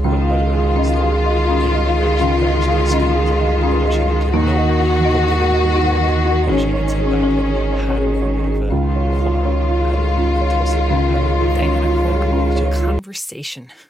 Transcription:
<<
  \new Staff \with { instrumentName = "Felt piano" } { \time 3/4 \key des \major \tempo 4 = 83 \tuplet 3/2 { des,8 ees''8 aes'8 ees''8 aes'8 ees''8 aes'8 ees''8 aes'8 } | \tuplet 3/2 { des,8 ees''8 aes'8 ees''8 aes'8 ees''8 aes'8 ees''8 aes'8 } | \tuplet 3/2 { ees,8 ees''8 ges'8 ees''8 ges'8 ees''8 ges'8 ees''8 ges'8 } | \tuplet 3/2 { aes,8 des''8 aes'8 des''8 aes'8 des''8 aes'8 des''8 aes'8 } |
\tuplet 3/2 { des,8 des''8 f'8 des''8 f'8 des''8 f'8 des''8 f'8 } | \tuplet 3/2 { des,8 des''8 f'8 des''8 f'8 des''8 f'8 des''8 f'8 } | }
  \new Staff \with { instrumentName = "Marimba" } { \time 3/4 \key des \major des'16 f'16 aes'16 f'16 des'16 f'16 aes'16 aes'16 des'16 aes'16 des''16 aes'16 | des'16 f'16 aes'16 f'16 des'16 f'16 aes'16 aes'16 des'16 aes'16 des''16 aes'16 | ees'16 ges'16 bes'16 ges'16 ees'16 ges'16 bes'16 bes'16 ees'16 bes'16 ees''16 bes'16 | aes'16 des''16 ees''16 des''16 aes'16 des''16 ees''16 ees''16 aes'16 ees''16 aes''16 ees''16 |
des'16 f'16 aes'16 f'16 des'16 f'16 aes'16 aes'16 des'16 aes'16 des''16 aes'16 | des'16 f'16 aes'16 f'16 des'16 f'16 aes'16 aes'16 des'16 aes'16 des''16 aes'16 | }
  \new Staff \with { instrumentName = "Violin section" } { \time 3/4 \key des \major f'2.~ | f'2. | ges'2. | des'2~ des'8 r8 |
f'2.~ | f'2. | }
  \new Staff \with { instrumentName = "Cello" } { \clef bass \time 3/4 \key des \major ees2.~ | ees2. | ees2.~ | ees2~ ees8 r8 |
ees2.~ | ees2. | }
  \new Staff \with { instrumentName = "Sub bass" } { \clef bass \time 3/4 \key des \major des,2.~ | des,2. | ees,2. | aes,,2. |
des,2.~ | des,2. | }
>>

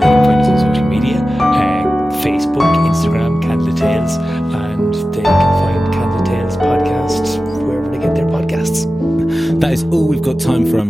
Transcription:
<<
  \new Staff \with { instrumentName = "Grand piano" } { \time 12/8 \key e \mixolydian \tempo 4. = 44 <b' fis''>4. <fis'' d'''>4. <e'' cis'''>4. <gis' e''>4. | <d'' a''>4. <a' fis''>4. <a' e''>2~ <a' e''>8 r8 | }
  \new Staff \with { instrumentName = "Grand piano" } { \time 12/8 \key e \mixolydian d,8 fis8 b8 d'8 fis'8 d'8 e,8 gis8 b8 gis8 b8 gis8 | <fis,, fis,>8 a8 fis8 d'8 a8 d'8 e,8 a8 <cis' e'>8 e,8 gis8 <b e'>8 | }
>>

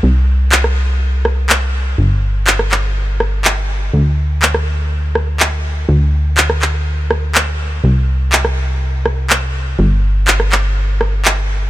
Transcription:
<<
  \new Staff \with { instrumentName = "Analog synth bass" } { \clef bass \time 4/4 \key g \mixolydian \tempo 4 = 123 c,1 | g,,1 | d,1 | d,1 |
c,1 | g,,1 | }
  \new DrumStaff \with { instrumentName = "Drums" } \drummode { \time 4/4 r4 hc16 ss8. r8 ss8 hc4 | r4 hc16 ss16 hc8 r8 ss8 hc4 | r4 hc16 ss8. r8 ss8 hc4 | r4 hc16 ss16 hc8 r8 ss8 hc4 |
r4 hc16 ss8. r8 ss8 hc4 | r4 hc16 ss16 hc8 r8 ss8 hc4 | }
>>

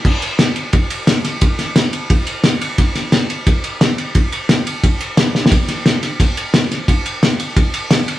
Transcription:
\new DrumStaff \with { instrumentName = "Drums" } \drummode { \time 4/4 \tempo 4 = 176 <cymc bd>8 cymr8 <cymr sn>8 cymr8 <bd cymr>8 cymr8 <cymr sn>8 <cymr sn>8 | <bd cymr>8 <cymr sn>8 <cymr sn>8 cymr8 <bd cymr>8 cymr8 <cymr sn>8 cymr8 | <bd cymr>8 <cymr sn>8 <cymr sn>8 cymr8 <bd cymr>8 cymr8 <cymr sn>8 cymr8 | <bd cymr>8 cymr8 <cymr sn>8 cymr8 <bd cymr>8 cymr8 \tuplet 3/2 { <cymr sn>16 r16 r16 sn16 r16 sn16 } |
<bd cymr>8 <cymr sn>8 <cymr sn>8 <cymr sn>8 <bd cymr sn>8 cymr8 <cymr sn>8 <cymr sn>8 | <bd cymr>8 cymr8 <cymr sn>8 cymr8 <bd cymr>8 cymr8 <cymr sn>8 cymr8 | }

